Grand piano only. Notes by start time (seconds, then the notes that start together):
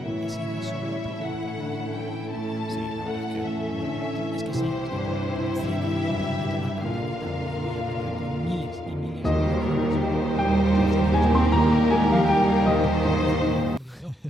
0.05 A2
0.44 E3
0.82 E4
1.20 E3
1.57 D3
1.95 E3
2.33 A2
2.70 A3
3.07 E4
3.43 E3
3.80 D3
4.17 E3
4.54 C2
4.92 G2
5.29 E4
5.67 G2
6.06 F#2
6.44 G2
6.83 A#1
7.24 F2
7.64 F4
8.05 F2
8.45 D#2
8.86 F2
9.24 D#2 D#5
9.63 A#2
10.01 G4
10.38 A#2 G5
10.77 G#2
11.14 A#2 G#5
11.35 C6
11.52 D#2 A#5
11.90 A#3 G#5
12.12 F5
12.28 G4 G5
12.66 A#2 D#5
13.05 G#2
13.45 A#2